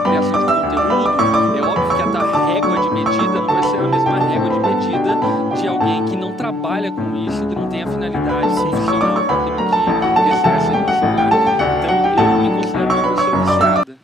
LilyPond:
<<
  \new Staff \with { instrumentName = "Upright piano" } { \time 2/4 \key d \major \tempo 4 = 104 <b' g'' b''>8 <d'' d'''>16 <e'' e'''>8 <d'' d'''>16 <b' b''>16 <d'' d'''>16 | <cis'' cis'''>16 <d'' d'''>8 <cis'' cis'''>16 <b' b''>16 <cis'' cis'''>8 <d'' d'''>16 | <d'' a'' d'''>8 <cis'' cis'''>16 <b' b''>8 <cis'' cis'''>16 <cis'' cis'''>16 <b' b''>16 | <a' a''>16 <b' b''>8 <a' a''>16 <g' g''>16 <a' a''>8 <b' b''>16 |
<a' a''>8 <g' g''>16 <a' a''>16 <b' g'' b''>8 <g' g''>16 <fis' fis''>16 | <a' fis'' a''>2~ | <a' fis'' a''>4. r8 | r16 <b' b''>16 <a' a''>16 <b' b''>8 <cis'' cis'''>16 <d'' d'''>16 <cis'' cis'''>16 |
<b' b''>8 <bes' bes''>16 <a' a''>8 <fis' fis''>16 <a' a''>16 <fis' fis''>16 | <a' e'' a''>8 <g' g''>16 <fis' fis''>8 <g' g''>16 <a' a''>16 <g' g''>16 | <fis' d'' fis''>8 <fis' fis''>16 <g' g''>16 <a' fis'' a''>4 | r16 <cis'' cis'''>16 <b' b''>16 <cis'' cis'''>8 <d'' d'''>16 <e'' e'''>16 <d'' d'''>16 | }
  \new Staff \with { instrumentName = "Upright piano" } { \clef bass \time 2/4 \key d \major <g, b>8 <g b g'>8 d,8 <g b g'>8 | <a, cis'>8 <g a e'>8 e,8 <g a e'>8 | <d fis'>8 <fis a d'>8 a,8 <fis a d'>8 | <d fis'>8 <c e'>8 <b, d'>8 <a, c'>8 |
<g, b>8 <b, d'>8 <a, cis'>8 <b, d'>8 | a,8 <fis d'>8 d8 <fis d'>8 | <a, cis'>8 <cis, cis>8 <b,, b,>8 <cis, cis>8 | <d, d>8 <fis a d'>8 <a,, a,>8 <fis a d'>8 |
<d, d>8 <fis a d'>8 <a,, a,>8 <fis a d'>8 | <e,, e,>8 <g a cis'>8 <a,, a,>8 <g a cis'>8 | <d, d>8 <fis d'>8 <a,, a,>8 <fis d'>8 | <b,, b,>8 <fis d'>8 <fis,, fis,>8 <fis d'>8 | }
>>